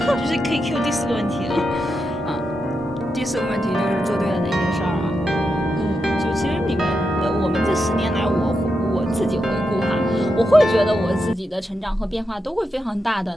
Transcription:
Already playing: A4
0.01 A#3 F5
0.39 C4
0.75 A#3 A#4 D5
1.12 C4
1.50 D4 A#4
1.88 D#4
2.25 D4
2.63 C4
3.01 A#3
3.37 A3 C5
3.75 G3 A#4 D5
4.14 F3
4.52 D3 A#5
4.90 D#3
5.27 D3 G5
5.66 D#3
6.03 G3 G5
6.41 F3
6.79 D#3 A#4 D#5
7.17 G3
7.55 A3 C5
7.92 A#3
8.30 C4
8.68 A#3
9.06 A3
9.43 G3 C5
9.82 F3 A4 C5
10.21 G3
10.61 A3 A5
10.99 F3

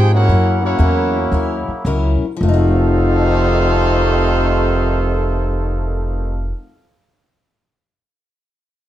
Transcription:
Already playing: G#2 C3 F3 C4 D#4 G#4 C5 G5
0.11 A#3 C#4 E4 F#4 A#4 C#5
0.15 F#5
0.27 F#2 C#3 F#3 A#3 C#4 E4
0.31 A#4
0.62 A#3 C#4 E4 F#4 A#4 C#5 F#5
0.79 E2 F#3 C#4 E4 A#4
1.32 D#2 F#3 C#4 E4 A#4
1.68 muted upright bass stroke
1.85 C#2 F#3 C#4 E4 A#4
2.22 muted upright bass stroke
2.37 F2 C3 D#3 F3 A3
2.41 F1 D#3 A3 D#4 A4 C5 F5
2.49 D#4
2.54 F#4

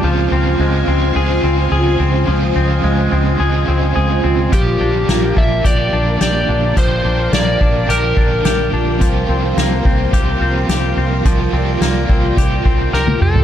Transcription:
0.02 C#2 C#3 F3 G#3 C4 F4 C5 F5 G#5
0.32 C#2 C4
0.58 C#2 C#3 G#3
0.62 C4 F4
0.87 C#2 C4
1.13 C#2 C#3 G#3 G#4
1.19 C4 F4
1.43 C#2 C4
1.72 C#2 G#4
2.00 C#2 C4
2.25 C#2 C#3 F3 G#3 D#5
2.31 C4 F4
2.56 C#2 C4
2.84 C#2 G#3
3.12 C#2 C4
3.38 C#2 C#3 G#3 G#4
3.44 C4 F4
3.68 C#2 C4
3.96 C#2 G#4
4.24 C#2 C4
4.51 A#1 A#2 D3 F3 A#3 D4 G4 A#4 D5 G5, kick, closed hi-hat
4.81 A#1 D4
5.07 A#1 F3 A#3 D4, snare, closed hi-hat
5.13 G4
5.37 A#1 D4 E5, kick
5.62 A#1 A#2 D3 F3 G4 D5, kick, closed hi-hat
5.68 A#3 D4 G4
5.93 A#1 D4
6.21 A#1 G4 D5, snare, closed hi-hat
6.49 A#1 D4
6.76 A#1 A#2 D3 F3 A#3 D4 G4 C5, kick, closed hi-hat
7.03 A#1 A#3 D4 G4
7.08 F3
7.33 A#1 A#3 D5, snare, closed hi-hat
7.61 A#1 D4, kick
7.86 A#1 A#2 D3 G4, closed hi-hat
7.90 F3 A#3 D4 A#4
7.95 G4
8.17 D4, kick
8.45 A#1 G4, snare, closed hi-hat
8.73 A#1 D4
8.98 C2 C3 F3 A#4 C5 G5, kick, closed hi-hat
9.03 A#3 F4 G4
9.29 C2 C4
9.57 C2 A#3, snare, closed hi-hat
9.85 C2 C4, kick
10.11 C2 C3 F3 G4, kick, closed hi-hat
10.15 A#3 F4 G4
10.41 C2 C4
10.69 C2 G4, snare, closed hi-hat
10.97 C2 C4
11.24 C2 C3 F3 A#3 F4 G4 D5, kick, closed hi-hat
11.52 C2 C4 F4 G4
11.57 A#3
11.80 C2 F3 A#3 F4, snare, closed hi-hat
11.85 G4
12.09 C2 C4, kick
12.35 C2 C3 F3 G4, kick, closed hi-hat
12.39 A#3 F4 G4
12.65 C2 C4, kick
12.93 C2 G4 A#4, snare
13.08 high tom
13.21 C2 C4 A4, mid tom
13.36 floor tom

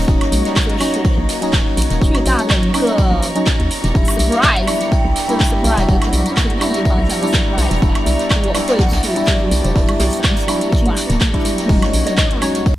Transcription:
Already playing: A#3 C#4 D#4 F#4 D#5 A#5 C#6
0.07 D#1 F#3 C#4 D#4 C#5, kick, ride, tambourine
0.21 snare, closed hi-hat, high woodblock
0.32 A#1, open hi-hat, ride, tambourine
0.45 snare, closed hi-hat, tambourine
0.56 kick, snare, clap, ride, tambourine, high woodblock
0.70 closed hi-hat
0.80 F#3 C#4 D#4, open hi-hat, ride, tambourine, high woodblock
0.93 snare, closed hi-hat, tambourine
1.04 kick, ride, tambourine
1.18 A#1
1.29 snare, open hi-hat, tambourine
1.41 F#3 C#4 D#4, closed hi-hat, tambourine
1.53 kick, snare, clap, ride, tambourine
1.77 A#1, open hi-hat, ride, tambourine
1.90 D#1, snare, closed hi-hat, tambourine
2.01 D#1 F#3 C#4 D#4, kick, ride, tambourine
2.15 snare, closed hi-hat, high woodblock
2.25 A#1, open hi-hat, ride, tambourine
2.39 closed hi-hat, tambourine
2.50 kick, snare, clap, ride, tambourine, high woodblock
2.63 closed hi-hat
2.73 F#3 C#4 D#4, open hi-hat, ride, tambourine, high woodblock
2.86 closed hi-hat, ride, tambourine
2.98 kick, ride, tambourine
3.11 A#1
3.22 open hi-hat, ride, tambourine
3.35 F#3 C#4 D#4, closed hi-hat, tambourine
3.46 kick, snare, clap, ride, tambourine
3.60 D#2, closed hi-hat, ride
3.71 B3 D4 E4 G4 D5, open hi-hat, ride, tambourine
3.82 E1 G4 B5, snare, closed hi-hat, tambourine
3.94 E1 G3 D4 E4, kick, ride, tambourine
4.08 E5, snare, closed hi-hat, high woodblock
4.18 B1 E5, open hi-hat, ride, tambourine
4.32 snare, closed hi-hat, tambourine
4.43 kick, snare, clap, ride, tambourine, high woodblock
4.56 closed hi-hat
4.67 G3 D4 E4, open hi-hat, ride, tambourine, high woodblock
4.80 snare, closed hi-hat, tambourine
4.92 G5, kick, ride, tambourine
5.05 B1
5.15 snare, open hi-hat, tambourine
5.28 G3 D4 E4, closed hi-hat, tambourine
5.40 kick, snare, clap, ride, tambourine
5.64 B1, open hi-hat, ride, tambourine
5.77 E1, snare, closed hi-hat, tambourine
5.88 E1 G3 D4 E4 F#5, kick, ride, tambourine
6.02 snare, closed hi-hat, high woodblock
6.13 B1, open hi-hat, ride, tambourine
6.26 closed hi-hat, tambourine
6.37 kick, snare, clap, ride, tambourine, high woodblock
6.50 closed hi-hat
6.60 G3 D4 E4 E5, open hi-hat, ride, tambourine, high woodblock
6.74 snare, closed hi-hat, tambourine
6.85 kick, ride, tambourine
6.98 B1
7.10 open hi-hat, ride, tambourine
7.22 G3 D4 E4, closed hi-hat, tambourine
7.33 kick, snare, clap, ride, tambourine
7.47 ride
7.57 B1, open hi-hat, ride, tambourine
7.71 E1, snare, closed hi-hat, tambourine
7.81 E1 G3 D4 E4, kick, ride, tambourine
7.95 snare, closed hi-hat, high woodblock
8.00 E5
8.06 B1 D5 A5, open hi-hat, ride, tambourine
8.19 snare, closed hi-hat, tambourine
8.30 kick, snare, clap, ride, tambourine, high woodblock
8.44 closed hi-hat
8.54 G3 D4 E4, snare, open hi-hat, ride, tambourine, high woodblock
8.68 snare, closed hi-hat, ride, tambourine
8.79 F#5, kick, snare, ride, tambourine
8.92 B1, snare, ride
9.03 E5, snare, open hi-hat, tambourine
9.15 G3 D4 E4, closed hi-hat, tambourine
9.27 D5, kick, snare, clap, ride, tambourine
9.51 B1, open hi-hat, ride, tambourine
9.64 E1, closed hi-hat, tambourine
9.75 E1 G3 D4 E4 D5, kick, snare, open hi-hat, tambourine
9.89 closed hi-hat, high woodblock
9.99 B1, snare, open hi-hat, ride, tambourine
10.13 closed hi-hat, tambourine
10.24 kick, clap, tambourine, high woodblock
10.36 snare, closed hi-hat
10.47 G3 D4 E4, open hi-hat, ride, tambourine, high woodblock
10.61 closed hi-hat, ride, tambourine
10.72 kick, ride, tambourine
10.86 closed hi-hat
10.97 open hi-hat, ride, tambourine
11.10 D1, snare, closed hi-hat, tambourine
11.20 kick, snare, clap, ride, tambourine
11.33 G3 D4 E4, kick, closed hi-hat, ride
11.44 open hi-hat, ride, tambourine
11.58 snare, closed hi-hat, tambourine
11.68 D#1 F#3 A#3 C#4 D#4 F#4 C#5 C#6, kick, ride, tambourine, crash
11.82 snare, closed hi-hat, high woodblock
11.93 A#1 A#5, open hi-hat, ride, tambourine
12.00 F#4
12.06 D#5, snare, closed hi-hat, tambourine
12.13 D#5
12.17 D#5, kick, snare, clap, ride, tambourine, high woodblock
12.31 closed hi-hat
12.41 F#3 C#4 D#4 C#5, open hi-hat, ride, tambourine, high woodblock
12.54 snare, closed hi-hat, tambourine
12.66 kick, ride, tambourine

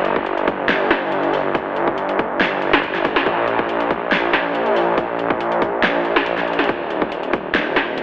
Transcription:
Already playing: G1
0.05 closed hi-hat
0.16 kick
0.26 closed hi-hat
0.38 closed hi-hat
0.48 kick, closed hi-hat
0.69 snare, closed hi-hat
0.91 kick, snare, closed hi-hat
1.12 closed hi-hat
1.23 closed hi-hat
1.33 open hi-hat
1.55 kick, closed hi-hat
1.76 closed hi-hat
1.88 kick
1.98 closed hi-hat
2.09 closed hi-hat
2.19 kick, closed hi-hat
2.41 snare, closed hi-hat
2.62 closed hi-hat
2.73 snare
2.83 kick, closed hi-hat
2.95 snare, closed hi-hat
3.05 kick, open hi-hat
3.16 snare
3.26 A#1, kick, closed hi-hat
3.48 closed hi-hat
3.59 kick
3.69 closed hi-hat
3.80 closed hi-hat
3.91 kick, closed hi-hat
4.12 snare, closed hi-hat
4.33 kick, snare, closed hi-hat
4.55 closed hi-hat
4.66 closed hi-hat
4.76 open hi-hat
4.98 kick, closed hi-hat
5.19 closed hi-hat
5.30 kick
5.41 closed hi-hat
5.52 closed hi-hat
5.62 kick, closed hi-hat
5.83 snare, closed hi-hat
6.05 closed hi-hat
6.16 snare
6.26 closed hi-hat
6.38 snare, closed hi-hat
6.48 closed hi-hat
6.53 closed hi-hat
6.59 snare, closed hi-hat
6.64 closed hi-hat
6.69 D#1, kick, closed hi-hat
6.90 closed hi-hat
7.02 kick
7.12 closed hi-hat
7.23 closed hi-hat
7.33 kick, closed hi-hat
7.55 snare, closed hi-hat
7.76 kick, snare, closed hi-hat
7.98 closed hi-hat

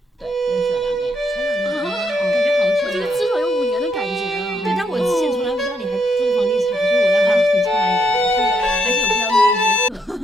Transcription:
0.23 B4
1.17 D5
1.86 E5
2.10 D5
2.79 C#5
3.03 B4
3.95 G4
4.65 A4
4.89 B4
5.59 C#5
5.82 B4
6.75 D5
7.67 A4 F#5
8.14 B4
8.38 A4
8.62 C#5 A5
8.86 B4
9.09 A4
9.32 G#4 B5
9.54 A4 A5
9.79 B4

